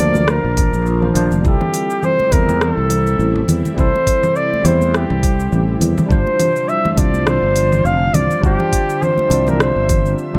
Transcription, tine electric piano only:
Already playing: F3 A#3 A5
0.00 D4 A#4
1.01 F3 A#3 D4 C5
1.14 F3 A#3 D4 C5
1.41 G3 C4
1.46 E4 A4
2.29 G3 C4
2.33 E4 C5
3.74 G3 C4
3.78 E4 A4
4.62 G3 C4
4.66 E4 C5
6.06 G3 D4
6.11 F4 C5
6.95 G3 D4 F4
7.00 D5
8.41 G3 D4
8.45 F4 C5
9.28 G3 D4
9.32 F4 D5
10.33 G3 D4

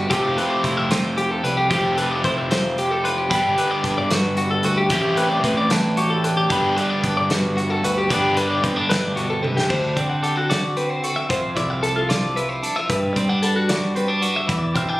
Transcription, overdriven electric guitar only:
Already playing: G3 B3
0.09 F2 C3 F3 A3 C4
1.70 F2 C3 F3 A3 C4
3.29 G2 D3 G3 B3 D4
4.89 A2 E3 A3 C4 E4
6.49 G2 D3 G3 B3 D4
8.08 G2 D3 G3 B3 D4

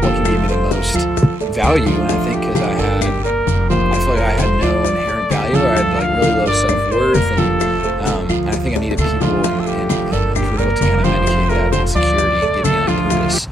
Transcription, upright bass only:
Already playing: F1
0.95 D2
1.63 D2
2.78 G1
3.47 F1
4.62 D2
5.31 D2
6.45 G1
7.14 F1
8.29 D2
8.98 D2
10.12 G1
10.81 F1
11.95 D2
12.64 D2

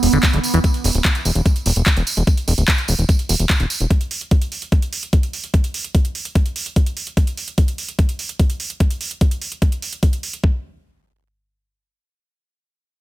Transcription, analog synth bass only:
0.03 E1
0.13 E1
0.33 E1
0.54 E1
0.84 E1
0.95 D1
1.25 E1
1.35 E1
1.66 E1
1.76 E1
1.97 E1
2.17 E1
2.48 E1
2.58 D1
2.88 E1
2.99 E1
3.29 E1
3.39 E1
3.60 E1
3.80 E1

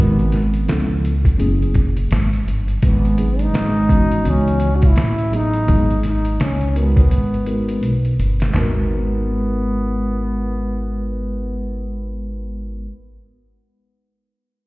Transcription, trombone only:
Already playing: B3
2.84 B3
3.42 D#4
4.29 C#4
4.76 F#4
4.87 E4
5.36 D#4
6.08 D#4
6.43 C#4
6.72 C#4
6.79 B3
8.54 B3

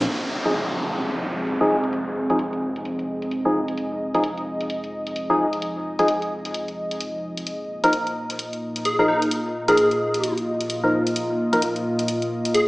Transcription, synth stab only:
0.45 F3 D#4 G#4
1.61 F3 D#4 G#4
2.30 F3 D#4 G#4
3.45 F3 D#4 G#4
4.14 F3 D#4 G#4
5.30 F3 D#4 G#4
5.99 F3 D#4 G#4
7.84 F3 D#4 A#4
8.99 F3 D#4 A#4
9.68 F3 D#4 A#4
10.84 F3 D#4 A#4
11.53 F3 D#4 A#4

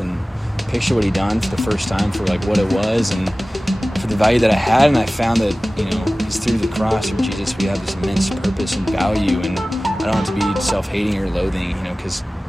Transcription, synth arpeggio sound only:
0.59 G3
0.74 C4
0.87 G3
1.03 E4
1.15 G3
1.31 G4
1.43 G3
1.59 C4
1.71 G3
1.87 C4
2.00 G3
2.15 E4
2.27 G3
2.43 G4
2.56 G3
2.71 C4
2.83 G3
2.99 C4
3.11 G3
3.27 E4
3.40 G3
3.55 G4
3.68 G3
3.83 C4
3.96 G3
4.11 C4
4.24 G3
4.39 E4
4.51 G3
4.67 G4
4.79 A3
4.95 E4
5.07 A3
5.23 E4
5.36 A3
5.50 F4
5.63 A3
5.78 A4
5.91 A3
6.07 E4
6.20 A3
6.35 E4
6.48 A3
6.63 F4
6.76 A3
6.91 A4
7.04 G3
7.19 C4
7.32 G3
7.47 C4
7.60 G3
7.75 E4
7.88 G3
8.03 G4
8.16 G3
8.31 C4
8.44 G3
8.59 C4
8.72 C4
8.87 E4
9.00 C4
9.15 E4
9.28 C4
9.44 E4
9.56 G3
9.72 C4
9.85 G3
10.00 E4
10.12 G3
10.28 G4
10.41 A4
10.56 C4
10.69 G3

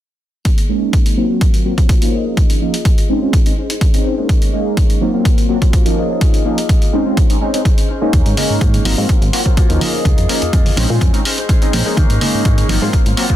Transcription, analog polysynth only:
0.69 G#3 A#3 C#4 D#4
1.17 F#3 A#3 C4 D#4
1.29 F#3 A#3 C4 F5
1.65 F#3 A#3 C4 F#4
1.77 F#3
2.01 F3 A#3 C#4 D#4
2.61 F3 A#3 C#4 D#4
3.09 G#3 C4 C#4 D#4
3.22 G#3 C4 C#4 F4
3.46 G#3 C4 C#4 D#4
3.94 G#3 C4 C#4 D#4
4.18 G#3 A#3 C#4 D#4
4.53 G#3 A#3 C#4 D#4
5.01 F#3 A#3 C4 D#4
5.14 F#3 A#3 C4 F5
5.49 F#3 A#3 C4 F#4
5.62 F#3 F4
5.85 F3 A#3 C#4 D#4
6.45 F3 A#3 C#4 D#4
6.93 G#3 C4 C#4 D#4
7.06 G#3 C4 C#4 F4
7.30 G#3 C4 C#4 D#4
7.41 G#3 C4 C#4 D#4
7.54 G#3 C4 C#4 D#4
8.01 G#3 A#3 C#4 D#4
8.37 G#3 A#3 C#4 D#4
8.85 F#3 A#3 C4 D#4
8.98 F#3 A#3 C4 F5
9.33 F#3 A#3 C4 F#4
9.45 F#3 A#3 C4 F4
9.69 F3 A#3 C#4 D#4
10.29 F3 A#3 C#4 D#4
10.77 G#3 C4 C#4 D#4
10.89 G#3 C4 C#4 F4
11.13 G#3 C4 C#4 D#4
11.61 G#3 C4 C#4 D#4
11.85 G#3 A#3 C#4 D#4
12.21 G#3 A#3 C#4 D#4
12.69 F#3 A#3 C4 D#4
12.81 F#3 A#3 C4 F5
13.17 F#3 A#3 C4 F#4
13.29 F#3 A#3 C4 F4

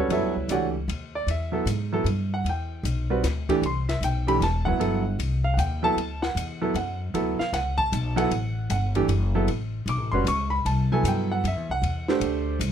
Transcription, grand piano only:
Already playing: G3 F#4
0.00 B4
0.11 F#3 B3 E4 A4 C#5 E5
0.50 E3 A3 D4 F#4 G4 C#5 D5 F#5
1.15 D5
1.30 E5
1.52 F#3 B3 E4 A4
1.93 F#3 B3 E4 A4
2.34 F#5
2.49 G5
3.10 G3 C4 F#4 B4
3.49 E3 A3 D4 G4
3.66 C6
3.89 E5
4.04 G5
4.27 E3 A3 D4 G4 B5
4.43 A5
4.65 F#3 B3 E4 B4 F#5
4.80 F#3 B3 E4 A4
5.44 F5
5.54 F#5
5.59 G5
5.83 F#3 B3 E4 A4 A5
6.22 F#5
6.61 F#3 B3 E4 A4
6.76 F#5
7.14 F#3 B3 E4 A4
7.39 F5
7.54 F#5
7.78 A5
8.16 F#3 B3 E4 A4 F#5
8.71 F#5
8.95 E3 A3 D4 G4
9.35 F#3 B3 E4 A4
9.89 D6
10.12 G3 C#4 F#4 B4 C6
10.28 C#6
10.50 B5
10.66 A5
10.92 F#3 B3 E4 A4 G#5
11.08 G5
11.32 F#5
11.47 E5
11.71 F#5
12.09 A3 D4 G4 C5

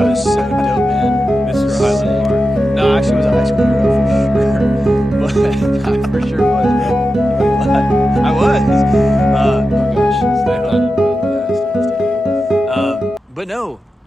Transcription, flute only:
0.00 E5
0.25 G#5
0.51 G#5
0.77 F#5
1.28 E5
1.53 C#5
1.80 D#5
2.05 E5
2.57 C#5
3.09 D#5
3.35 E5
6.40 F#5
6.65 G#5
6.91 F#5
7.16 E5
7.41 G#5
7.68 G#5
7.91 F#5
8.17 G#5
8.42 G#5
8.69 F#5
8.94 E5
9.19 F#5
9.45 E5
9.71 E5
9.96 G#5
10.21 F#5
10.47 E5

